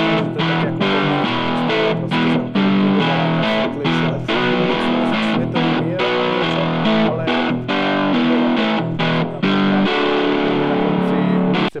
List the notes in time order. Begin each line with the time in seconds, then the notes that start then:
Already playing: A2 E3
0.00 A3
0.19 E2 B2
0.39 E2 B2 E3
0.61 E2 B2
0.81 G2 D3 G3
1.25 E2 B2 E3
1.68 A2 E3 A3
1.90 E2 B2
2.11 E2 B2 E3
2.34 E2 B2
2.55 G2 D3 G3
2.99 E2 B2 E3
3.42 A2 E3 A3
3.64 E2 B2
3.85 E2 B2 E3
4.08 E2 B2
4.29 B2 F#3 B3
4.70 E2 B2 E3
5.13 A2 E3 A3
5.34 E2 B2
5.56 E2 B2 E3
5.78 E2 B2
5.99 B2 F#3 B3
6.42 E2 B2 E3
6.85 A2 E3 A3
7.06 E2 B2
7.27 E2 B2 E3
7.48 E2 B2
7.69 G2 D3 G3
8.13 E2 B2 E3
8.57 A2 E3 A3
8.78 E2 B2
9.00 E2 B2 E3
9.22 E2 B2
9.43 G2 D3 G3
9.85 D3 F#3 A3 D4
11.54 D3 F#3 A3 D4